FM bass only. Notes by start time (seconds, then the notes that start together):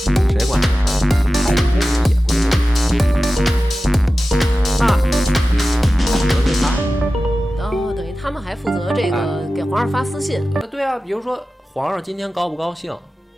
0.06 G1
0.53 G1
1.00 G1
1.24 G1
1.48 G1
1.71 A#1
2.29 A1
2.52 A#1
2.89 A#1
3.00 G1
3.13 G1
3.37 G1
3.84 G1
4.31 G1
4.78 G1
5.02 G1
5.26 G1
5.49 A#1
5.83 F1
6.20 G1
6.44 G1